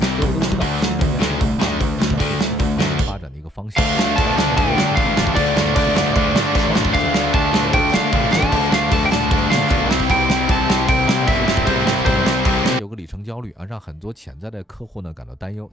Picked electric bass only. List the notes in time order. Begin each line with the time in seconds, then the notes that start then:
0.02 C2
0.22 C2
0.41 C2
0.61 D2
1.01 D2
1.20 D2
1.41 C2
1.59 D2
1.80 D2
2.00 D2
2.20 D2
2.59 D2
2.78 D2
3.78 D2
3.97 D2
4.18 D2
4.37 D2
4.58 D2
4.77 D3
4.97 A1
5.17 A1
5.37 D2
5.56 D2
5.76 D2
5.95 D2
6.15 D2
6.34 D3
6.55 A1
6.74 A1
6.95 D2
7.14 D2
7.34 D2
7.53 D2
7.73 D2
7.92 D3
8.13 A1
8.31 A1
8.53 D2
8.71 D2
8.92 D2
9.11 D2
9.31 D2
9.50 D3
9.70 B1
9.90 C2
10.10 C2
10.29 C2
10.49 C2
10.69 C2
10.89 C2
11.08 C3
11.27 G1
11.47 G1
11.67 C2
11.86 C2
12.06 C2
12.25 C2
12.45 C2
12.64 C3